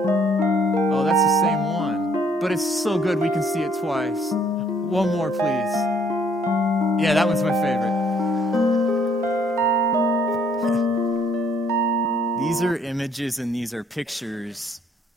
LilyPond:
\new Staff \with { instrumentName = "Handbells" } { \time 3/4 \key ees \major \tempo 4 = 86 << { ees''8 f''8 g''8 bes''8 f''4 | ees''2~ ees''8 r8 | r4 c''8 ees''8 f''4 | f''4 ees''4. r8 |
c''4 f''4 ees''4 | d''2~ d''8 r8 | } \\ { g8 ees'8 bes'8 g''8 aes8 d'8 | f'8 ees'8 g'8 f''8 f'8 ees'8 | aes8 f'4 aes''8 aes8 f'8 | g8 ees'8 c''8 g''8 g8 ees'8 |
bes8 aes'8 c''8 bes''8 bes8 aes'8 | bes8 f'8 d''8 bes''8 bes8 f'8 | } >> }